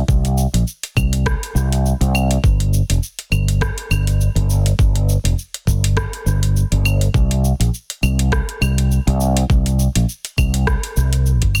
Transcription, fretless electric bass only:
0.08 C2
0.53 A#1
0.97 C2
1.55 C2
2.01 C2
2.44 G1
2.89 F1
3.31 G1
3.90 G1
4.35 G1
4.79 G1
5.24 F1
5.67 G1
6.26 G1
6.72 G1
7.14 C2
7.60 A#1
8.03 C2
8.61 C2
9.07 C2
9.50 C2
9.95 A#1
10.38 C2
10.97 C2
11.42 G1

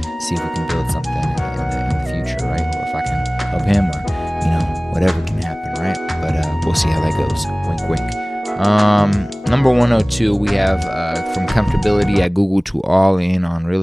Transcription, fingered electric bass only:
0.70 B1
1.38 B1
2.38 B1
2.57 D#2
3.06 B1
3.74 D#2
3.92 F#1
4.07 E1
5.08 E1
5.28 G#1
6.09 E1
6.77 F#1
7.77 F#1
7.97 A#1
9.47 B1
10.48 B1
10.66 D#2
11.49 B1
12.16 B1

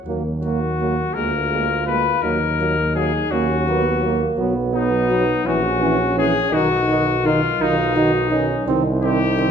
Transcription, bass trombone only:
0.05 D#2
1.15 D2
2.23 D#2
3.31 D#2
4.38 B1
5.45 A#1
6.53 B1
7.60 B1
8.67 C2

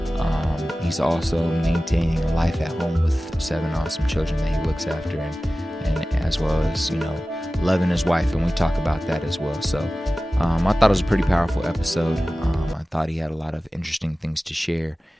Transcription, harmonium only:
Already playing: G3 B3 E4 B4
0.95 G3 B3 E4 B4
1.20 G3 B3 E4
1.25 B4
1.99 G3 B3 E4
2.03 B4
3.05 G3 B3 E4 A4
3.31 A3 D4 E4 D5
4.10 A3 D4 E4
4.14 D5
5.16 A3 D4 E4 D5
5.41 A3 D4 E4
5.45 D5
6.20 A3 D4 E4
6.24 D5
7.26 A3 D4 E4 D5
7.52 A3 D4 E4
7.56 D5
8.31 A3 D4 E4
8.35 D5
9.37 A3 D4 E4 D5
9.62 A3 D4 E4 D5
10.41 A3 D4 E4 D5
11.47 A3 D4 E4 B4
11.73 G3 B3 E4 B4
12.52 G3 B3 E4 B4

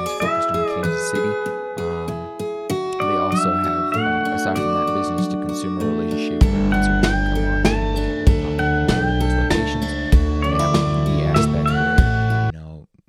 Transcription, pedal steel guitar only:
Already playing: D5
0.20 E5
0.69 D5
0.83 B4
3.00 D5
3.31 E5
3.92 F#5
4.55 D5
6.72 F#5
7.04 G5
7.65 A5
8.59 F#5
8.90 F#5
9.01 G5
9.51 A5
10.42 D5
11.34 E5
11.66 F#5

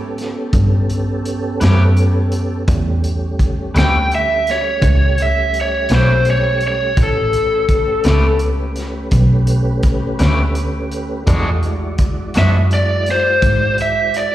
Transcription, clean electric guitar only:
1.60 A3 C#4 G4 B4
3.74 A3 C#4 G4 B4
5.91 A3 C#4 G4 B4
8.05 A3 C#4 G4 B4
10.19 A3 C#4 G4 B4
11.27 E3 G#3 D4 F#4
12.35 E3 G#3 D4 F#4

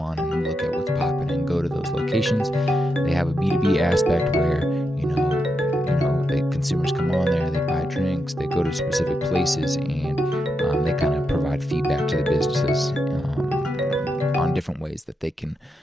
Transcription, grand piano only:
0.18 G4
0.46 C#5
0.60 B4
0.73 G4
1.01 G4
1.29 C#4
1.71 G4
1.84 G4
2.13 C#5
2.26 B4
2.40 G4
2.68 G4
2.96 C#4
3.37 G4
3.51 F#4
3.79 B4
3.93 A4
4.06 F#4
4.34 F#4
4.62 C#4
5.04 F#4
5.17 F#4
5.45 B4
5.59 A4
5.73 F#4
6.01 F#4
6.29 C#4
6.71 F#4
6.85 G4
7.13 C#5
7.26 B4
7.40 G4
7.68 G4
7.96 C#4
8.37 G4
8.51 G4
8.79 C#5
8.92 B4
9.07 G4
9.34 G4
9.62 C#4
10.04 G4
10.18 F#4
10.46 B4
10.60 A4
10.74 F#4
11.02 F#4
11.30 C#4
11.71 F#4
11.85 F#4
12.13 B4
12.27 A4
12.40 F#4
12.68 F#4
12.96 C#4
13.37 F#4
13.51 G4
13.79 C#5
13.93 B4
14.07 G4
14.35 G4

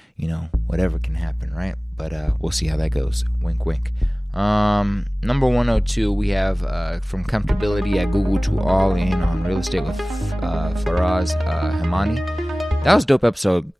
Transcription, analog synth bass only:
0.54 A#1
2.27 A#1
4.01 F#1
5.75 F#1
7.49 G#1
9.23 G#1
10.97 D#2
12.71 D#2

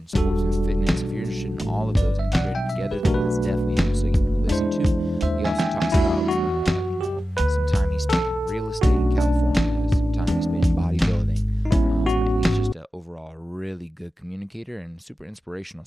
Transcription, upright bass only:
0.15 E1
0.88 B1
1.60 A1
1.95 G1
2.33 B1
2.91 muted upright bass stroke
3.05 B1
3.78 F#1
4.49 E2
5.22 D#2
5.94 E2
6.66 F#2
7.39 D2
8.11 B1
8.47 A1
8.83 B1
9.56 A1
10.28 E2
11.01 G#1
11.72 A1
12.45 G#1

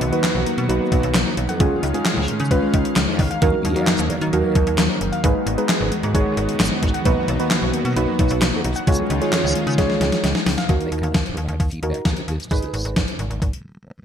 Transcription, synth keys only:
0.12 D#4 F#4 B4
0.69 D#4 F#4 B4
1.60 C#4 F4 G#4
1.94 C#4 F4 G#4
2.51 C#4 F4 B4
3.42 D#4 F#4 A#4
3.76 D#4 F#4 A#4
4.33 D#4 F#4 A#4
5.24 D#4 G#4 B4
5.58 D#4 G#4 B4
6.14 D#4 G#4 C#5
7.06 D#4 F#4 B4
7.40 D#4 F#4 B4
7.96 D#4 F#4 B4
8.87 F4 G#4 C#5
9.21 F4 G#4 C#5
9.78 F4 G#4 C#5
10.69 D#4 F#4 A#4
11.83 D#4 F#4 A#4
12.51 D#4 G#4 B4

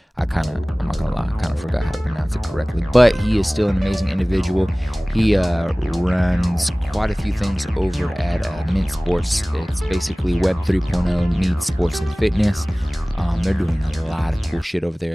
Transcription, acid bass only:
0.19 D2
0.31 A2
0.43 D2
0.56 G2
0.68 F2
0.81 D2
0.93 E2
1.06 D1
1.19 F2
1.31 A2
1.43 D2
1.56 G2
1.68 F2
1.81 D2
1.93 E2
2.06 D2
2.18 D2
2.31 A2
2.43 D2
2.56 G2
2.68 F2
2.81 D2
2.93 E2
3.06 D1
3.19 F2
3.31 A2
3.43 D2
3.56 G2
3.68 F2
3.81 D2
3.93 E2
4.06 D2
4.18 D2
4.31 A2
4.43 D2
4.56 G2
4.68 F2
4.81 D2
4.93 E2
5.06 D1
5.19 F2
5.32 A2
5.44 D2
5.56 G2
5.69 F2
5.82 D2
5.94 E2
6.06 D2
6.18 D2
6.32 A2
6.44 D2
6.57 G2
6.69 F2
6.81 D2
6.93 E2
7.06 D1
7.18 F2
7.31 A2
7.43 C3
7.56 D2
7.68 A2
7.81 D2
7.93 D3
8.06 C2
8.18 D2
8.31 A2
8.43 D2
8.56 G2
8.68 F2
8.81 D2
8.93 E2
9.06 D1
9.18 F2
9.31 A2
9.43 D2
9.56 G2
9.68 F2
9.81 D2
9.93 E2
10.06 D2
10.18 D2
10.31 A2
10.44 D2
10.56 G2
10.68 F2
10.81 D2
10.93 E2
11.06 D1
11.18 F2
11.31 A2
11.43 D2
11.56 G2
11.69 F2
11.81 D2
11.94 E2
12.06 D2
12.19 D2
12.31 A2
12.43 D2
12.56 G2
12.68 F2
12.81 D2
12.94 E2
13.06 D1
13.18 F2
13.31 A2
13.43 D2
13.56 G2
13.68 F2
13.81 D2
13.93 E2
14.06 D2
14.18 D2
14.31 A2
14.43 D2
14.56 G2

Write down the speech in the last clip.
I kind of, I'm not gonna lie, I kind of forgot how to pronounce it correctly. But he is still an amazing individual. He uh, runs quite a few things over at uh, Mint Sports. It's basically Web 3.0 meets sports and fitness. Um, they're doing a lot of cool shit over there.